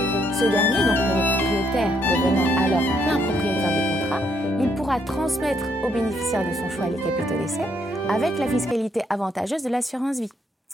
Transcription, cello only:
0.00 0.33 G4 medium
0.34 0.75 D4 medium
0.76 1.59 E4 loud
1.62 2.03 E4 medium
2.04 2.91 C4 loud
2.89 3.32 D4 medium
3.33 4.41 E4 medium
4.64 4.72 E4 medium
4.97 5.10 F4 medium
5.08 5.41 G4 medium
5.40 5.93 A4 medium
5.93 6.14 G4 medium
6.14 6.36 B4 medium
6.34 6.77 A4 medium
6.77 6.85 G4 medium
6.99 7.22 C5 medium
7.21 7.51 D4 medium
7.52 7.64 E4 medium
7.62 7.95 F4 medium
7.94 8.45 G4 medium
8.46 8.54 D4 medium
8.67 8.71 F4 medium

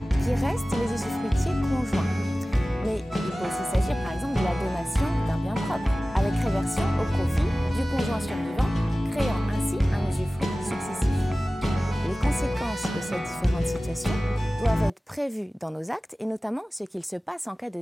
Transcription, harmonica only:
0.43 0.59 B5 medium
0.58 0.74 C#6 medium
0.72 0.86 B5 loud
0.88 1.04 G#5 medium
1.02 1.19 F#5 medium
1.17 1.31 G#5 medium
1.34 1.49 F#5 medium
1.48 1.62 E5 medium
1.63 1.92 C#5 medium
1.94 2.52 C#5 medium
3.11 3.27 E5 loud
3.30 3.88 F#5 loud
3.91 4.49 G#5 medium
4.51 4.67 G#5 medium
4.66 5.24 A5 loud
5.55 5.73 B5 loud
5.71 5.87 A5 medium
5.86 6.00 G#5 medium
6.01 6.17 A5 medium
6.16 6.33 G#5 medium
6.32 6.49 F#5 medium
6.48 6.62 E5 medium
6.64 6.81 F#5 medium
6.79 6.99 E5 medium
6.98 7.09 C#5 medium
7.11 7.29 B4 medium
7.27 7.45 C#5 medium
7.43 7.70 B4 medium
7.70 8.28 B4 medium
10.42 10.57 B5 loud
10.56 10.70 A5 loud
10.69 10.84 G#5 loud
10.88 11.03 A5 medium
11.01 11.19 G#5 medium
11.17 11.34 F#5 loud
11.32 11.50 E5 loud
11.48 11.62 F#5 medium
11.63 11.79 E5 medium
11.77 11.94 C#5 loud
11.92 12.09 B4 medium
12.08 12.26 C#5 medium
12.24 12.53 B4 medium
12.55 13.13 B4 loud
14.37 14.66 A5 loud
14.68 14.90 A5 loud

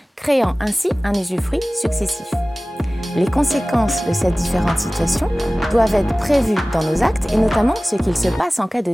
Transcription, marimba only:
1.52 1.58 A#4 medium
1.62 1.71 A#4 medium
1.85 2.06 D#5 medium
2.32 2.53 F5 medium
3.51 3.60 D#5 medium
3.65 3.71 D#5 medium
3.74 3.83 F5 medium
3.88 3.94 F5 medium
5.30 5.36 A#4 medium
5.40 5.49 A#4 medium
5.63 5.84 D#5 medium
6.10 6.31 F5 medium
7.29 7.38 D#5 medium
7.43 7.49 D#5 medium
7.52 7.61 F5 medium
7.66 7.72 F5 medium

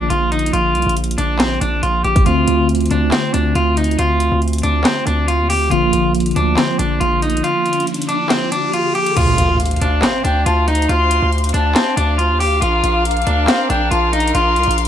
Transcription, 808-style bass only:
0.10 0.52 A#1 loud
0.53 0.77 A#1 loud
0.75 0.86 C2 loud
0.87 1.17 A#1 loud
1.18 1.60 A#1 loud
1.61 1.82 A#1 loud
1.83 2.04 A#1 loud
2.05 2.25 A#1 loud
2.26 2.47 D2 loud
2.48 2.89 D2 loud
2.91 3.12 D2 loud
3.34 3.55 D2 loud
3.55 3.97 D2 loud
3.99 4.30 D2 loud
4.32 4.62 D2 loud
4.63 4.84 D2 loud
5.07 5.41 D2 loud
5.40 5.57 D#2 loud
5.56 5.71 D2 loud
5.71 5.92 A#1 loud
5.93 6.34 A#1 loud
6.36 6.57 D2 loud
6.79 7.00 A#1 loud
7.01 7.42 A#1 loud
9.17 9.37 D2 loud
9.38 9.80 D2 loud
9.81 10.02 D2 loud
10.25 10.45 D2 loud
10.46 10.88 D2 loud
10.89 11.21 D2 loud
11.22 11.53 D2 loud
11.54 11.75 D2 loud
11.97 12.32 D2 loud
12.30 12.48 D#2 loud
12.46 12.61 D2 loud
12.62 12.83 A#1 loud
12.84 13.25 A#1 loud
13.27 13.47 D2 loud
13.70 13.91 A#1 loud
13.92 14.33 A#1 loud
14.35 14.58 A#1 loud
14.56 14.67 C2 loud
14.68 14.87 A#1 loud

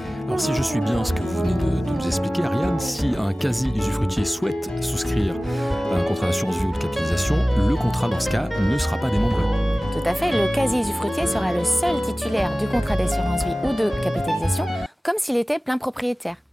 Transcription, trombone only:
0.28 0.43 F#4 medium
0.42 0.58 D#4 medium
0.57 0.73 E4 medium
0.71 0.84 D4 medium
0.82 0.97 C#4 medium
0.95 1.11 B3 medium
1.09 1.24 A3 medium
1.22 1.34 F#3 medium
1.33 1.48 G#3 loud
1.46 1.62 G3 medium
1.60 1.74 F#3 medium
1.73 1.86 A3 medium
1.84 1.98 D4 loud
1.97 2.10 C4 loud
2.11 3.10 C#4 loud
5.33 5.45 A3 medium
5.44 5.56 B3 loud
5.55 6.08 C#4 medium

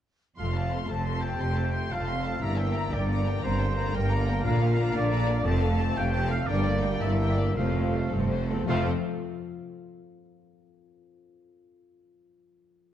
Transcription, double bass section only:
0.39 0.84 F1 soft
0.90 1.35 F1 soft
1.40 1.85 F1 medium
1.91 2.36 F1 medium
2.42 2.87 G1 medium
2.92 3.37 G1 medium
3.43 3.88 G1 medium
3.94 4.39 G1 medium
4.45 4.90 A#1 medium
4.95 5.40 A#1 medium
5.46 5.92 F1 medium
5.97 6.43 F1 medium
6.48 6.96 G1 medium
7.01 7.50 G1 medium
7.56 8.05 F1 medium
8.13 8.62 F1 medium
8.67 8.87 F1 medium

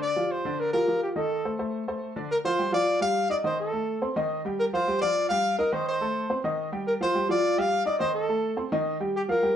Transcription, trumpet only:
0.02 0.33 D5 loud
0.31 0.61 C5 medium
0.60 0.73 A#4 medium
0.73 1.00 A#4 loud
1.03 1.09 G4 medium
1.17 1.57 A4 medium
2.31 2.38 A#4 medium
2.45 2.71 C5 loud
2.74 3.00 D5 loud
3.02 3.29 F5 loud
3.31 3.37 D5 loud
3.46 3.58 C5 loud
3.60 4.12 A4 medium
4.59 4.66 A#4 medium
4.74 5.00 C5 loud
5.02 5.28 D5 loud
5.29 5.56 F5 loud
5.58 5.74 A#4 medium
5.73 5.87 C5 medium
5.88 6.40 C5 loud
6.87 6.93 A#4 medium
7.02 7.28 C5 loud
7.31 7.61 D5 loud
7.59 7.85 F5 loud
7.86 7.99 D5 loud
7.99 8.13 C5 loud
8.14 8.67 A4 medium
9.16 9.22 G4 medium
9.30 9.55 A#4 medium

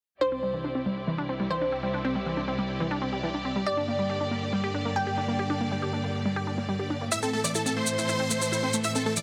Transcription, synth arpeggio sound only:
0.21 0.24 D4 medium
0.32 0.37 C4 medium
0.43 0.46 G3 medium
0.54 0.59 E3 medium
0.64 0.70 D4 medium
0.75 0.78 C4 medium
0.86 0.89 G3 medium
1.07 1.15 E3 loud
1.18 1.23 D4 medium
1.29 1.32 C4 medium
1.40 1.45 G3 medium
1.51 1.56 E3 medium
1.61 1.65 D4 medium
1.72 1.75 C4 medium
1.83 1.86 G3 medium
1.94 1.97 D4 medium
2.05 2.10 C4 loud
2.15 2.19 G3 medium
2.26 2.31 E3 medium
2.37 2.42 D4 medium
2.48 2.51 C4 medium
2.59 2.62 G3 medium
2.80 2.88 E3 loud
2.91 2.96 D4 medium
3.02 3.05 C4 medium
3.13 3.18 G3 medium
3.23 3.29 E3 medium
3.34 3.37 D4 medium
3.45 3.48 C4 medium
3.56 3.59 G3 medium
3.66 3.70 G4 medium
3.77 3.83 D4 loud
3.88 3.91 A#3 medium
3.99 4.04 G3 medium
4.10 4.15 G4 medium
4.20 4.24 D4 medium
4.31 4.34 A#3 medium
4.53 4.61 G3 loud
4.64 4.69 G4 medium
4.74 4.78 D4 medium
4.85 4.90 A#3 medium
4.96 5.01 G3 medium
5.07 5.10 G4 medium
5.18 5.21 D4 medium
5.28 5.31 A#3 medium
5.39 5.42 G4 medium
5.50 5.55 D4 loud
5.61 5.64 A#3 medium
5.71 5.77 G3 medium
5.82 5.88 G4 medium
5.93 5.96 D4 medium
6.04 6.07 A#3 medium
6.25 6.33 G3 loud
6.36 6.41 G4 loud
6.47 6.50 D4 medium
6.58 6.63 A#3 medium
6.69 6.74 G3 medium
6.79 6.83 G4 medium
6.90 6.93 D4 medium
7.01 7.04 A#3 medium
7.12 7.15 E4 medium
7.23 7.28 C4 medium
7.33 7.37 A3 medium
7.44 7.49 E3 medium
7.55 7.60 E4 medium
7.66 7.69 C4 medium
7.77 7.80 A3 medium
7.98 8.06 E3 loud
8.09 8.14 E4 loud
8.20 8.23 C4 medium
8.31 8.36 A3 medium
8.41 8.47 E3 medium
8.52 8.55 E4 medium
8.63 8.66 C4 medium
8.74 8.77 A3 medium
8.85 8.88 E4 medium
8.95 9.01 C4 loud
9.06 9.09 A3 medium
9.17 9.22 E3 medium

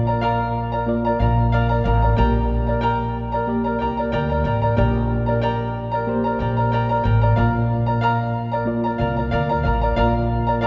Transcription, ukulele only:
0.07 0.21 A#4 soft
0.07 0.22 D5 soft
0.07 0.22 A#5 soft
0.21 0.73 A#4 medium
0.21 0.72 D5 medium
0.21 0.72 F5 medium
0.21 0.71 A#5 medium
0.72 1.06 A#4 soft
0.72 1.05 D5 soft
0.72 1.03 A#5 soft
1.05 1.19 A#4 soft
1.05 1.20 D5 soft
1.05 1.20 A#5 medium
1.19 1.52 A#4 medium
1.19 1.53 D5 medium
1.19 1.51 F5 medium
1.19 1.53 A#5 medium
1.52 1.70 A#4 medium
1.52 1.70 D5 medium
1.52 1.70 F5 medium
1.52 1.68 A#5 medium
1.69 1.84 A#4 soft
1.69 1.85 D5 soft
1.69 1.84 A#5 medium
1.84 2.03 A#4 medium
1.84 2.03 D5 medium
1.84 2.02 F5 medium
1.84 2.01 A#5 medium
2.02 2.16 A#4 soft
2.02 2.17 D5 soft
2.02 2.17 A#5 soft
2.16 2.68 A#4 medium
2.16 2.67 D5 medium
2.16 2.67 G5 medium
2.16 2.66 A#5 medium
2.67 2.81 A#4 soft
2.67 2.81 D5 soft
2.67 2.82 A#5 soft
2.81 3.32 A#4 medium
2.81 3.33 D5 medium
2.81 3.32 G5 medium
2.81 3.31 A#5 medium
3.32 3.66 A#4 soft
3.32 3.65 D5 soft
3.32 3.63 A#5 soft
3.64 3.79 A#4 soft
3.64 3.80 D5 soft
3.64 3.79 A#5 soft
3.79 3.98 A#4 medium
3.79 3.98 D5 medium
3.79 3.97 G5 medium
3.79 3.96 A#5 medium
3.97 4.11 A#4 soft
3.97 4.12 D5 soft
3.97 4.12 A#5 soft
4.12 4.30 A#4 medium
4.12 4.30 D5 medium
4.12 4.30 G5 medium
4.12 4.28 A#5 medium
4.29 4.44 A#4 soft
4.29 4.45 D5 medium
4.29 4.44 A#5 medium
4.44 4.63 A#4 medium
4.44 4.62 D5 medium
4.44 4.62 G5 medium
4.44 4.61 A#5 medium
4.62 4.76 A#4 soft
4.62 4.77 D5 soft
4.62 4.77 A#5 medium
4.76 5.28 A#4 medium
4.76 5.27 D5 medium
4.76 5.27 G5 medium
4.76 5.25 A#5 medium
5.26 5.41 A#4 soft
5.26 5.42 D5 soft
5.26 5.42 A#5 soft
5.41 5.93 A#4 medium
5.41 5.92 D5 medium
5.41 5.92 G5 medium
5.41 5.90 A#5 medium
5.92 6.26 A#4 soft
5.92 6.25 D5 soft
5.92 6.23 A#5 soft
6.24 6.39 A#4 soft
6.24 6.40 D5 soft
6.24 6.39 A#5 soft
6.39 6.58 A#4 medium
6.39 6.57 D5 medium
6.39 6.57 G5 medium
6.39 6.56 A#5 medium
6.57 6.72 A#4 soft
6.57 6.72 D5 soft
6.57 6.72 A#5 soft
6.72 6.90 A#4 medium
6.72 6.90 D5 medium
6.72 6.90 G5 medium
6.72 6.88 A#5 medium
6.89 7.04 A#4 soft
6.89 7.05 D5 soft
6.89 7.04 A#5 medium
7.04 7.23 A#4 medium
7.04 7.22 D5 medium
7.04 7.22 G5 medium
7.04 7.20 A#5 medium
7.22 7.36 A#4 soft
7.22 7.37 D5 soft
7.22 7.37 A#5 medium
7.36 7.87 A#4 medium
7.36 7.87 D5 medium
7.36 7.87 F5 medium
7.36 7.85 A#5 medium
7.86 8.01 A#4 soft
7.86 8.02 D5 soft
7.86 8.02 A#5 soft
8.01 8.52 A#4 medium
8.01 8.52 D5 medium
8.01 8.52 F5 medium
8.01 8.50 A#5 medium
8.52 8.86 A#4 soft
8.52 8.85 D5 soft
8.52 8.83 A#5 soft
8.84 8.98 A#4 soft
8.84 8.99 D5 soft
8.84 8.99 A#5 medium
8.98 9.17 A#4 medium
8.98 9.17 D5 medium
8.98 9.17 F5 medium
8.98 9.15 A#5 medium
9.17 9.31 A#4 soft
9.17 9.32 D5 soft
9.17 9.32 A#5 soft
9.31 9.50 A#4 medium
9.31 9.50 D5 medium
9.31 9.49 F5 medium
9.31 9.48 A#5 medium
9.49 9.63 A#4 soft
9.49 9.65 D5 soft
9.49 9.64 A#5 medium
9.63 9.82 A#4 medium
9.63 9.82 D5 medium
9.63 9.82 F5 medium
9.63 9.80 A#5 medium
9.81 9.96 A#4 soft
9.81 9.96 D5 soft
9.81 9.96 A#5 medium
9.96 10.47 A#4 medium
9.96 10.47 D5 medium
9.96 10.47 F5 medium
9.96 10.46 A#5 medium
10.47 10.61 A#4 soft
10.47 10.61 D5 soft
10.47 10.62 A#5 medium
10.61 10.66 A#4 medium
10.61 10.66 D5 medium
10.61 10.66 F5 medium

